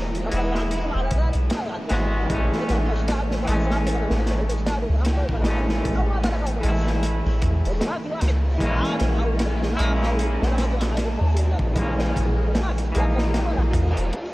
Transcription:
0.00 0.29 E1 medium
0.00 0.26 E3 medium
0.00 0.28 G#3 medium
0.00 0.29 B3 medium
0.00 0.30 D#4 medium
0.15 closed hi-hat soft
0.29 0.90 E1 medium
0.29 1.85 E3 medium
0.29 1.86 G#3 medium
0.29 closed hi-hat medium
0.34 1.88 B3 medium
0.34 1.89 E4 medium
0.55 snare soft
0.71 closed hi-hat medium
0.95 1.09 E1 medium
1.11 1.31 B1 medium
1.11 kick medium
1.11 closed hi-hat medium
1.33 1.49 B1 medium
1.33 closed hi-hat soft
1.50 snare loud
1.50 closed hi-hat medium
1.89 2.26 G#1 medium
1.89 2.25 E3 medium
1.89 2.26 G#3 medium
1.89 2.26 B3 medium
1.89 2.27 F#4 loud
1.89 snare soft
1.89 closed hi-hat medium
2.26 2.50 A1 medium
2.26 3.42 E3 medium
2.26 3.44 G#3 medium
2.26 kick medium
2.26 closed hi-hat medium
2.32 3.45 A3 medium
2.32 3.46 C#4 loud
2.52 snare soft
2.69 3.45 A1 medium
2.69 snare medium
2.69 closed hi-hat medium
3.08 snare loud
3.08 closed hi-hat medium
3.31 snare medium
3.45 4.06 A1 medium
3.45 5.40 E3 medium
3.45 5.41 G#3 medium
3.45 closed hi-hat medium
3.50 5.42 A3 medium
3.50 5.43 C#4 loud
3.70 snare medium
3.87 closed hi-hat medium
4.10 4.85 A1 medium
4.10 snare soft
4.26 snare soft
4.26 closed hi-hat medium
4.49 closed hi-hat soft
4.66 snare loud
4.66 closed hi-hat medium
4.89 5.23 C#2 medium
5.05 snare loud
5.05 closed hi-hat medium
5.29 5.82 A1 medium
5.29 kick medium
5.42 6.58 E3 medium
5.42 6.59 G#3 medium
5.42 snare loud
5.42 closed hi-hat medium
5.48 6.61 A3 medium
5.48 6.62 C#4 medium
5.69 snare soft
5.85 6.61 A1 medium
5.85 kick medium
5.85 closed hi-hat medium
6.24 snare loud
6.24 closed hi-hat medium
6.47 closed hi-hat soft
6.61 7.21 A1 medium
6.61 8.56 E3 medium
6.61 8.57 G#3 medium
6.61 closed hi-hat medium
6.66 8.58 A3 medium
6.66 8.59 E4 medium
6.87 snare soft
7.03 closed hi-hat medium
7.26 7.41 A1 loud
7.42 7.63 E2 medium
7.42 kick medium
7.42 closed hi-hat medium
7.65 7.80 E1 medium
7.65 closed hi-hat soft
7.81 snare loud
7.81 closed hi-hat medium
8.21 8.57 C#2 medium
8.21 snare soft
8.21 closed hi-hat medium
8.58 8.81 A#1 medium
8.58 9.74 E3 medium
8.58 9.75 G#3 medium
8.58 kick medium
8.58 closed hi-hat medium
8.63 9.76 A#3 medium
8.63 9.78 C#4 loud
8.83 snare soft
8.99 9.76 A#1 medium
8.99 snare medium
8.99 closed hi-hat medium
9.39 snare loud
9.39 closed hi-hat medium
9.63 snare medium
9.77 10.37 A#1 medium
9.77 11.73 G#3 medium
9.77 11.71 E4 medium
9.77 closed hi-hat medium
9.82 11.74 A#3 medium
9.82 11.75 C#4 loud
10.03 snare medium
10.19 closed hi-hat medium
10.42 11.16 A#1 medium
10.42 snare soft
10.58 snare loud
10.58 closed hi-hat medium
10.81 snare medium
10.81 closed hi-hat medium
10.97 snare loud
10.97 closed hi-hat medium
11.21 11.55 D#2 loud
11.37 closed hi-hat medium
11.59 12.13 A#1 medium
11.59 kick loud
11.74 12.90 E3 medium
11.74 12.91 G#3 medium
11.74 kick loud
11.74 closed hi-hat medium
11.79 12.92 A#3 medium
11.79 12.94 C#4 medium
11.99 snare soft
12.16 12.92 A#1 medium
12.16 kick medium
12.16 closed hi-hat medium
12.55 snare loud
12.55 closed hi-hat medium
12.78 closed hi-hat soft
12.92 13.53 A#1 medium
12.92 14.16 E3 medium
12.92 14.16 G#3 medium
12.92 closed hi-hat medium
12.97 14.16 A#3 medium
12.97 14.16 D#4 medium
13.18 snare medium
13.34 snare medium
13.34 closed hi-hat medium
13.57 13.72 A#1 medium
13.73 13.94 E2 medium
13.73 kick medium
13.73 closed hi-hat medium
13.97 14.12 E1 medium
13.97 closed hi-hat soft
14.13 closed hi-hat medium

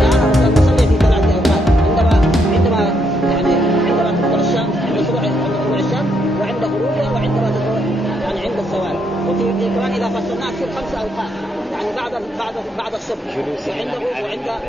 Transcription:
0.00 0.09 C2 medium
0.00 0.97 C3 medium
0.00 0.99 G#3 medium
0.00 0.52 D#4 medium
0.00 0.97 D#4 loud
0.12 0.20 C2 loud
0.12 0.18 D#3 medium
0.12 closed hi-hat medium
0.12 high tom medium
0.23 0.41 C4 medium
0.23 0.41 D#4 medium
0.23 0.41 G#4 loud
0.34 0.42 C2 loud
0.34 0.40 C4 medium
0.34 closed hi-hat medium
0.34 mid tom medium
0.45 0.52 D#4 medium
0.45 mid tom medium
0.56 0.64 C2 loud
0.56 0.63 D#3 medium
0.56 0.80 C4 medium
0.56 0.80 D#4 medium
0.56 0.80 G#4 loud
0.56 closed hi-hat medium
0.56 mid tom loud
0.78 0.86 C2 loud
0.78 0.85 C4 medium
0.78 closed hi-hat medium
0.78 floor tom loud
0.89 0.96 D#4 loud
0.89 floor tom loud
1.00 1.09 D#2 loud
1.00 2.77 D#3 medium
1.00 1.07 F3 medium
1.00 2.77 G3 medium
1.00 1.24 D#4 medium
1.00 1.24 F4 medium
1.00 2.77 F4 medium
1.00 1.24 G4 loud
1.00 kick loud
1.11 1.18 G3 medium
1.23 1.31 D#2 loud
1.23 1.29 D#4 medium
1.34 1.40 F4 medium
1.45 1.53 D#2 loud
1.45 1.51 F3 medium
1.45 1.57 D#4 medium
1.45 1.57 F4 medium
1.45 1.57 G4 medium
1.45 snare loud
1.67 1.75 D#2 medium
1.67 1.91 D#4 medium
1.67 1.74 D#4 medium
1.67 1.91 F4 medium
1.67 1.91 G4 loud
1.67 kick medium
1.78 1.86 D#2 loud
1.78 1.85 F4 medium
1.89 1.96 F3 medium
2.01 2.09 D#2 medium
2.11 2.29 D#4 medium
2.11 2.18 D#4 medium
2.11 2.29 F4 medium
2.11 2.29 G4 medium
2.11 kick medium
2.23 2.31 D#3 loud
2.23 2.29 F4 medium
2.34 2.42 D#2 loud
2.34 2.40 F3 medium
2.34 snare medium
2.45 2.51 G3 medium
2.45 2.63 D#4 medium
2.45 2.63 F4 medium
2.45 2.63 G4 loud
2.56 2.64 F2 medium
2.56 2.63 D#4 medium
2.67 2.74 F4 medium
2.78 4.54 C#3 medium
2.78 2.85 F3 medium
2.78 4.54 G#3 medium
2.78 3.02 C#4 medium
2.78 3.02 F4 medium
2.78 4.54 F4 medium
2.78 3.02 G#4 medium
2.89 2.96 G#3 medium
3.00 3.07 C#4 medium
3.11 3.18 F4 medium
3.22 3.29 F3 medium
3.22 3.35 C#4 medium
3.22 3.35 F4 medium
3.22 3.35 G#4 medium
3.45 3.51 C#4 medium
3.45 3.69 C#4 medium
3.45 3.69 F4 medium
3.45 3.69 G#4 loud
3.56 3.63 F4 medium
3.67 3.74 F3 medium
3.89 3.96 C#4 medium
3.89 4.07 C#4 medium
3.89 4.07 F4 medium
3.89 4.07 G#4 medium
4.00 4.07 F4 medium
4.11 4.18 F3 medium
4.23 4.41 C#4 medium
4.23 4.41 F4 medium
4.23 4.41 G#4 medium
4.34 4.40 C#4 medium
4.45 4.51 F4 medium
4.56 6.32 C3 medium
4.56 4.63 D#3 medium
4.56 6.32 G3 medium
4.56 8.08 D#4 medium
4.67 4.74 G3 medium
4.78 4.85 C4 medium
4.89 4.96 D#4 medium
5.00 5.07 D#3 medium
5.23 5.29 C4 medium
5.34 5.40 D#4 medium
5.45 5.51 D#3 medium
5.67 5.74 C4 medium
5.78 5.85 D#4 medium
5.89 5.96 D#3 medium
6.01 6.07 G3 medium
6.12 6.18 C4 medium
6.23 6.29 D#4 medium
6.34 8.10 C3 medium
6.34 8.10 G#3 medium
8.12 12.34 D#3 medium
8.12 12.34 G3 medium
8.12 12.33 F4 medium

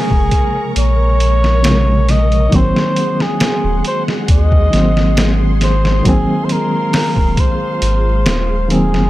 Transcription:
0.00 1.61 C3 loud
0.00 1.58 C#3 loud
0.00 1.59 F3 medium
0.00 1.60 G#3 medium
0.00 0.73 G#4 loud
0.00 2.49 A#4 medium
0.00 2.49 A#5 medium
0.00 2.49 C#6 medium
0.11 0.29 F1 loud
0.11 kick medium
0.31 kick medium
0.31 closed hi-hat medium
0.76 2.49 A#1 medium
0.76 2.12 C#5 loud
0.76 closed hi-hat medium
1.20 closed hi-hat medium
1.44 snare soft
1.62 2.48 C3 medium
1.62 2.47 C#3 medium
1.62 2.47 F3 medium
1.62 2.48 G#3 medium
1.62 snare loud
1.62 closed hi-hat medium
2.09 2.56 D#5 loud
2.09 snare soft
2.09 closed hi-hat medium
2.32 closed hi-hat soft
2.49 2.73 G#1 loud
2.49 4.66 D#3 loud
2.49 4.67 F#3 medium
2.49 9.09 G#4 medium
2.49 9.09 C6 medium
2.49 kick loud
2.49 closed hi-hat medium
2.53 4.69 A#3 medium
2.53 4.70 C4 loud
2.53 3.24 C5 loud
2.53 6.02 F#5 medium
2.76 snare medium
2.96 closed hi-hat medium
3.20 3.86 G#4 loud
3.20 snare soft
3.40 snare loud
3.40 closed hi-hat medium
3.64 3.82 D#1 loud
3.85 4.04 C5 loud
3.85 closed hi-hat medium
4.08 snare medium
4.28 4.68 D#2 medium
4.28 5.32 D#5 loud
4.28 kick loud
4.28 closed hi-hat medium
4.52 kick medium
4.70 6.02 G#1 loud
4.70 5.99 D#3 medium
4.70 6.00 F#3 medium
4.70 snare soft
4.70 closed hi-hat medium
4.74 6.01 A#3 medium
4.74 6.02 C4 medium
4.97 snare medium
5.17 snare loud
5.17 closed hi-hat loud
5.61 6.04 C5 loud
5.61 snare medium
5.61 closed hi-hat medium
5.85 snare medium
6.02 6.26 G#1 loud
6.02 8.64 D#3 medium
6.02 8.65 F#3 medium
6.02 9.09 F5 medium
6.02 kick loud
6.02 closed hi-hat medium
6.07 8.66 A#3 medium
6.07 8.67 C4 loud
6.07 6.46 G#4 loud
6.45 6.54 C5 medium
6.49 7.42 A#4 loud
6.49 closed hi-hat medium
6.93 snare loud
6.93 open hi-hat medium
7.17 7.35 D#1 loud
7.17 kick medium
7.37 8.71 C5 loud
7.37 kick loud
7.37 closed hi-hat medium
7.82 8.26 G#1 medium
7.82 closed hi-hat medium
8.26 8.95 D#1 medium
8.26 snare loud
8.26 closed hi-hat medium
8.68 9.09 D#3 medium
8.68 9.09 F#3 medium
8.68 9.09 A#3 medium
8.68 9.09 C4 loud
8.68 9.09 G#4 loud
8.68 closed hi-hat medium
8.94 9.09 F#1 loud
8.94 snare soft

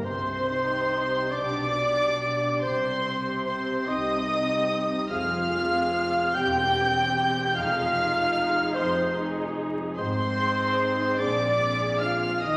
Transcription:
0.00 0.70 G4 medium
0.00 1.30 C5 medium
0.00 2.78 G5 medium
0.05 1.18 C2 medium
0.05 1.19 C3 medium
0.05 1.37 C3 medium
0.05 1.32 C4 medium
0.05 1.33 C5 loud
0.05 1.33 C6 loud
0.05 1.31 C6 loud
0.28 1.56 G3 medium
0.47 1.31 D#4 medium
0.47 0.92 D#4 medium
0.47 1.31 G4 medium
0.71 2.01 G4 medium
0.93 1.38 D#4 medium
1.14 1.38 D#5 medium
1.31 2.48 B1 medium
1.31 2.49 B2 medium
1.31 1.75 D4 medium
1.31 2.49 D4 medium
1.31 1.75 G4 medium
1.31 2.62 D5 medium
1.31 2.63 D5 loud
1.31 2.63 D6 medium
1.31 2.63 D6 loud
1.36 2.68 B2 medium
1.58 5.14 G3 medium
1.76 2.61 D4 medium
1.76 2.22 D4 medium
1.76 2.61 G4 medium
2.02 3.26 G4 medium
2.23 2.68 D4 medium
2.44 2.68 D5 medium
2.62 3.73 C2 medium
2.62 3.73 C3 medium
2.62 5.14 C3 medium
2.62 3.46 C4 medium
2.62 3.44 C5 medium
2.62 3.45 C5 medium
2.62 3.44 C6 loud
2.62 3.45 C6 loud
3.05 4.26 C4 medium
3.05 4.26 G4 medium
3.28 4.50 G4 medium
3.46 3.88 C4 medium
3.46 3.86 C5 medium
3.46 3.90 C5 medium
3.46 3.89 C6 medium
3.46 3.87 C6 medium
3.69 4.09 C6 medium
3.87 4.95 C2 medium
3.87 4.95 C3 medium
3.87 5.07 D#4 medium
3.87 5.07 D#5 loud
3.87 4.85 D#5 medium
3.87 5.14 G5 medium
3.87 4.85 D#6 medium
3.87 5.10 D#6 loud
4.10 8.00 C6 medium
4.28 5.07 C4 medium
4.28 5.08 G4 medium
4.28 4.69 C5 medium
4.51 5.14 G4 medium
4.70 5.71 C5 medium
4.90 8.80 C4 medium
5.08 6.20 F1 medium
5.08 6.38 F2 medium
5.08 6.20 F2 medium
5.08 5.49 C4 medium
5.08 6.35 F4 loud
5.08 5.48 G#4 medium
5.08 6.36 F5 loud
5.08 6.33 F5 loud
5.08 6.32 F6 loud
5.08 6.35 F6 loud
5.31 6.38 G#3 medium
5.49 6.32 C4 medium
5.49 6.38 D#4 medium
5.49 6.32 G#4 medium
5.72 6.95 C5 medium
5.94 6.38 G#4 medium
6.14 6.38 D#5 medium
6.34 7.42 E1 loud
6.34 7.59 E2 medium
6.34 7.42 E2 medium
6.34 6.73 C4 medium
6.34 6.74 G4 medium
6.34 7.56 G4 loud
6.34 7.55 G5 loud
6.34 7.56 G5 loud
6.34 7.55 G6 loud
6.34 7.56 G6 loud
6.56 7.59 G3 medium
6.75 7.54 C4 medium
6.75 7.59 E4 medium
6.75 7.54 G4 medium
6.97 8.17 C5 medium
7.17 7.60 G4 medium
7.38 7.60 E5 medium
7.55 8.62 F1 medium
7.55 8.62 F2 loud
7.55 10.01 F2 medium
7.55 7.95 D#4 medium
7.55 8.76 F4 loud
7.55 7.94 G#4 medium
7.55 8.75 F5 loud
7.55 8.76 F5 loud
7.55 8.78 F6 loud
7.55 8.76 F6 loud
7.78 9.75 G#3 medium
7.96 9.13 D#4 medium
7.96 9.55 D#4 medium
7.96 9.13 G#4 medium
8.18 9.35 C5 medium
8.37 9.14 G#4 medium
8.56 8.95 D#5 medium
8.74 9.83 F1 loud
8.74 9.83 F2 loud
8.74 9.14 C4 medium
8.74 9.15 C5 medium
8.74 9.15 C5 loud
8.74 9.16 C6 medium
8.74 9.15 C6 loud
8.74 12.46 C6 medium
8.96 10.99 D#5 medium
9.15 9.95 D#4 medium
9.15 10.78 G#4 medium
9.15 9.95 G#4 medium
9.36 10.57 C5 medium
9.56 10.37 D#4 medium
9.76 10.15 G#3 medium
9.96 11.05 G#1 medium
9.96 11.22 G#2 medium
9.96 11.06 G#2 loud
9.96 11.16 C4 loud
9.96 11.16 C5 loud
9.96 11.21 C5 loud
9.96 11.15 C6 loud
9.96 11.22 C6 loud
10.17 11.40 G#3 medium
10.38 11.23 D#4 medium
10.38 11.18 D#4 medium
10.38 11.18 G#4 medium
10.79 12.01 G#4 medium
11.01 11.23 D#5 medium
11.18 12.28 A#1 loud
11.18 12.28 A#2 loud
11.18 12.46 A#2 medium
11.18 11.58 C4 medium
11.18 12.00 D4 loud
11.18 11.57 G#4 medium
11.18 12.00 D5 loud
11.18 12.01 D5 medium
11.18 12.01 D6 loud
11.41 12.46 G#3 medium
11.59 12.40 C4 medium
11.59 12.46 C4 medium
11.59 12.40 G#4 medium
11.81 12.57 A#4 medium
11.99 12.43 F4 medium
11.99 12.46 G#4 medium
11.99 12.42 F5 medium
11.99 12.42 F5 loud
11.99 12.41 F6 medium
11.99 12.41 F6 loud
12.23 12.46 C5 medium
12.41 12.57 D#2 medium
12.41 12.57 D#3 medium
12.41 12.57 D#4 loud
12.41 12.57 D#5 loud
12.41 12.57 D#5 medium
12.41 12.57 D#6 loud

